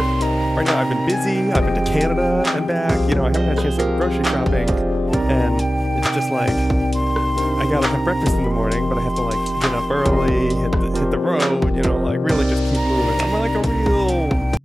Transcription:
Already playing: 808-style bass C2, tine electric piano C3 C4 D#4 A#4 C#5 D5, brass ensemble C3 D#3 A#3 C4 G5, flute C6, downlifter
0.00 cross-stick
0.20 tine electric piano C3 C4 D#4 A#4 D#5, flute A#5, closed hi-hat
0.66 flute A#5, clap, closed hi-hat
1.10 flute G#5, closed hi-hat
1.34 flute G5
1.54 808-style bass F1, tine electric piano F3 C4 G4 G#4 D5, brass ensemble F3 G#3 D#4, kick, closed hi-hat
1.63 tine electric piano D#5
2.01 closed hi-hat
2.45 clap, closed hi-hat
2.88 808-style bass C2, tine electric piano F3 C4 G4 G#4 F5, kick, open hi-hat
3.12 808-style bass C2, kick
3.34 brass ensemble F4, steel-string acoustic guitar C5 D#5, closed hi-hat
3.56 steel-string acoustic guitar G#4 C5, cross-stick
3.78 tine electric piano F3 C4 G4 G#4 F5, steel-string acoustic guitar G4 A#4, closed hi-hat
4.01 steel-string acoustic guitar F4 G#4
4.23 steel-string acoustic guitar D#4 G4, tine electric piano G5, clap, closed hi-hat
4.46 808-style bass F1, steel-string acoustic guitar D4 F4, kick
4.67 808-style bass F1, tine electric piano F3 C4 G4 G#4 C5 D#5, kick, closed hi-hat
5.08 tine electric piano C3, flute A5
5.13 808-style bass C2, brass ensemble D#3 A#3 D5, tine electric piano C4 D4 A#4 D5, flute A#5, kick, closed hi-hat
5.20 tine electric piano D#4
5.59 flute G5, closed hi-hat
6.03 808-style bass C3, clap, closed hi-hat
6.47 808-style bass C2, tine electric piano C3 C4 D#4 A#4 D5, kick, open hi-hat
6.70 kick
6.93 flute C6, closed hi-hat
7.16 cross-stick
7.36 tine electric piano C3 C4 D4 A#4 C5, closed hi-hat
7.44 tine electric piano D#4
7.82 flute A#5, clap, closed hi-hat
8.25 808-style bass F1, tine electric piano F3 C4 G4 A4 D#5, brass ensemble F3 D#4, kick, closed hi-hat
8.33 tine electric piano A#4
8.44 flute B5
8.51 flute C6
8.72 closed hi-hat
9.16 closed hi-hat
9.31 closed hi-hat
9.46 closed hi-hat
9.61 clap, closed hi-hat
10.05 808-style bass F1, tine electric piano F3 C4 G4 A#4 D5, kick, closed hi-hat
10.13 tine electric piano D#5
10.28 kick
10.50 808-style bass G#1, closed hi-hat
10.73 808-style bass F1, kick, cross-stick
10.94 tine electric piano F3 C4 G4 A#4 C5, closed hi-hat
11.40 tine electric piano G5, clap, closed hi-hat
11.62 808-style bass F1, kick
11.83 tine electric piano F3 C4 G4 A#4 D#5, kick, closed hi-hat
12.07 808-style bass C3
12.29 808-style bass C2, tine electric piano C3 C4 D#4 A#4 D5, brass ensemble C3 D#3 A#3 G4 D5, kick, closed hi-hat, downlifter
12.75 flute A#5, closed hi-hat
12.96 tine electric piano C3 C4 D4 A#4 D5
13.04 tine electric piano D#4
13.19 finger snap, closed hi-hat
13.64 808-style bass C2, flute A#5, kick, closed hi-hat
13.86 kick
14.08 brass ensemble F4, flute G5, closed hi-hat
14.31 808-style bass C2, kick
14.53 kick, closed hi-hat

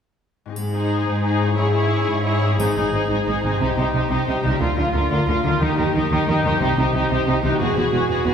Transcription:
0.46 harp G#2 C4 D#4
0.52 cello section G#2, harp G#4
0.56 triangle
0.73 viola section D#4, violin section G#4 C5
1.07 cello section G#2
1.23 viola section D#4, violin section G#4 C5
1.39 harp G#2
1.43 harp C#4
1.48 harp E4
1.52 harp G#4, violin section C#5
1.57 cello section G#2, viola section E4, violin section G#4
1.73 viola section E4, violin section G#4 C#5
2.07 cello section G#2
2.24 viola section E4, violin section G#4 C#5
2.42 harp G#2
2.46 harp C4
2.51 harp D#4
2.55 harp G#4
2.59 double bass section G#1, cello section G#2, viola section D#4, violin section G#4 C5, triangle
2.76 double bass section G#1, cello section G#2, viola section D#4, violin section G#4 C5
2.93 double bass section G#1, cello section G#2, viola section D#4, violin section G#4 C5
3.10 double bass section G#1, cello section G#2, viola section D#4, violin section G#4 C5
3.27 double bass section G#1, cello section G#2, viola section D#4, violin section G#4 C5
3.43 double bass section G#1, cello section G#2, harp C3, viola section D#4, violin section G#4 C5
3.48 harp C4
3.52 harp D#4
3.57 double bass section C2, cello section C3, harp G4
3.61 viola section D#4, violin section G4 C5
3.76 double bass section C2, cello section C3, viola section D#4, violin section G4 C5
3.94 double bass section C2, cello section C3, viola section D#4, violin section G4 C5
4.10 double bass section C2, cello section C3, viola section D#4, violin section G4 C5
4.27 double bass section C2, cello section C3, viola section D#4, violin section G4 C5
4.43 double bass section C2, cello section C3, harp D3, viola section D#4, violin section G4 C5
4.48 harp A#3
4.52 harp F4
4.57 double bass section D2, harp A#4
4.61 cello section D3, viola section F4, violin section F4 A#4
4.77 double bass section D2, cello section D3, viola section F4, violin section F4 A#4
4.94 double bass section D2, cello section D3, viola section F4, violin section F4 A#4
5.11 double bass section D2, cello section D3, viola section F4, violin section F4 A#4
5.28 double bass section D2, cello section D3, violin section F4 A#4, viola section F4
5.44 double bass section D2, cello section D3, harp D#3, viola section F4, violin section F4 A#4
5.48 harp A#3
5.53 harp D#4
5.57 cello section D#3, harp G4
5.61 double bass section D#2, timpani D#3, viola section D#4, violin section G4 A#4
5.78 double bass section D#2, cello section D#3, viola section D#4, violin section G4 A#4
5.95 double bass section D#2, cello section D#3, viola section D#4, violin section G4 A#4
6.11 double bass section D#2, cello section D#3, viola section D#4, violin section G4 A#4
6.28 double bass section D#2, cello section D#3, viola section D#4, violin section G4 A#4
6.43 double bass section D#2, harp C3, cello section D#3, viola section D#4, violin section G4 A#4
6.47 harp C4
6.51 harp D#4
6.56 harp G4
6.61 double bass section C2, cello section C3, viola section D#4, violin section G4 C5
6.77 double bass section C2, cello section C3, viola section D#4, violin section G4 C5
6.93 double bass section C2, cello section C3, viola section D#4, violin section G4 C5
7.10 double bass section C2, cello section C3, viola section D#4, violin section G4 C5
7.27 double bass section C2, cello section C3, viola section D#4, violin section G4 C5
7.43 double bass section C2, cello section C3, harp E3, viola section D#4, violin section G4 C5
7.47 harp B3
7.52 harp F#4
7.56 double bass section E1, cello section E2, harp G#4, violin section B4
7.60 viola section F#4, violin section G#4
7.76 double bass section E1, cello section E2, viola section F#4, violin section G#4 B4
7.92 double bass section E1, cello section E2, viola section F#4, violin section G#4 B4
8.09 double bass section E1, cello section E2, viola section F#4, violin section G#4 B4
8.25 double bass section E1, cello section E2, viola section F#4, violin section G#4 B4

